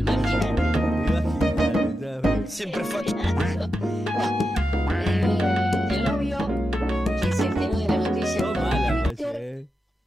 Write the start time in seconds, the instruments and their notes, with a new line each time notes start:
Already playing: upright bass G#1
0.06 grand piano F3 A#3 C4 D#4, high bongo, high conga, high timbale
0.24 trumpet F5, high bongo, high conga, high timbale
0.32 grand piano F3 A#3 C4 D#4
0.41 trumpet D#5, high bongo, high conga
0.49 grand piano F3 A#3 C4 D#4
0.57 upright bass D#2, grand piano F3 A#3 C4 D#4, trumpet F5, high bongo, high conga, high timbale
0.73 grand piano F3 A#3 C4 D#4, trumpet D#5, high bongo, high conga, low conga, high timbale
0.81 grand piano F3 A#3 C4 D#4
0.91 trumpet D#5, high bongo, high conga
1.07 upright bass D#2, high bongo, low bongo, high conga, high timbale
1.24 grand piano F3 A#3 C4 D#4, high conga
1.41 upright bass D#2, grand piano A#3 C#4 D#4, trumpet D#5, low bongo, high conga, high timbale
1.57 upright bass D#2, grand piano A#3 C#4 D#4, trumpet D#5, low bongo, high conga, high timbale
1.74 upright bass D#2, grand piano A#3 C#4 D#4, trumpet D#5, low bongo, high conga, high timbale
2.24 upright bass G#1, grand piano G#3 C4 D#4, trumpet D#5, low bongo, high conga, high timbale
2.73 grand piano G#3 A#3 D#4 F4, trumpet C#5, high bongo, high conga, high timbale
2.90 high bongo, high conga, high timbale
3.07 grand piano G#3 A#3 D#4 F4, high bongo, high conga
3.23 upright bass F2, grand piano G#3 A#3 D#4 F4, trumpet A#4, high bongo, high conga, high timbale
3.40 high bongo, high conga, low conga, high timbale
3.56 high bongo, high conga
3.73 upright bass G#2, high bongo, low bongo, high conga, high timbale
3.81 grand piano G#3 A#3 D#4 F4
3.91 high conga
4.06 trumpet G#5, high bongo, high conga, high timbale
4.14 grand piano A#3 B3 D#4 F#4
4.23 high bongo, high conga, high timbale
4.40 high bongo, high conga
4.56 upright bass C#2, trumpet F5, high conga, high timbale
4.73 grand piano G#3 B3 D#4 F4, high bongo, high conga
4.89 upright bass F2, grand piano G#3 B3 D#4 F4, high bongo, high conga, high timbale
5.06 upright bass F#2, high bongo, low bongo, high conga, high timbale, low timbale
5.22 grand piano G#3 B3 D#4 F4, high conga
5.39 grand piano G#3 A#3 C#4 F4, trumpet F#5, high bongo, high conga, high timbale
5.56 high bongo, high conga, high timbale
5.72 grand piano G#3 A#3 C#4 F4, high bongo, high conga
5.89 upright bass C#2, grand piano G#3 A#3 C#4 F4, trumpet F5, high bongo, high conga, high timbale
6.06 high bongo, high conga, low conga, high timbale
6.23 high bongo, high conga
6.39 upright bass B1, high bongo, low bongo, high conga, high timbale, low timbale
6.47 grand piano G#3 A#3 C#4 F4
6.57 high conga
6.73 trumpet A4, high bongo, high conga, high timbale
6.80 grand piano A3 C#4 D#4 F#4
6.89 trumpet C#5, high bongo, high conga, high timbale
7.06 trumpet D#5, high bongo, high conga
7.22 upright bass F#2, trumpet B4, high bongo, high conga, high timbale
7.38 grand piano A3 C#4 D#4 F#4, trumpet A4, high bongo, high conga, high timbale
7.55 upright bass F2, grand piano A3 C#4 D#4 F#4, trumpet F#4, high bongo, high conga, high timbale
7.72 upright bass E2, high bongo, low bongo, high conga
7.88 grand piano A3 C#4 D#4 F#4, high conga, low timbale
8.05 grand piano G#3 B3 C#4 F#4, high bongo, high conga, high timbale
8.22 trumpet D#5, high bongo, high conga, high timbale
8.38 grand piano G#3 B3 C#4 F#4, trumpet E5, high bongo, high conga
8.54 upright bass B1, grand piano G#3 B3 C#4 F#4, trumpet F#5, high bongo, high conga, high timbale
8.71 trumpet G#5, high bongo, high conga, low conga, high timbale
8.89 trumpet E5, high bongo, high conga, low conga
9.05 upright bass D#2, trumpet C#5, high bongo, low bongo, high conga, high timbale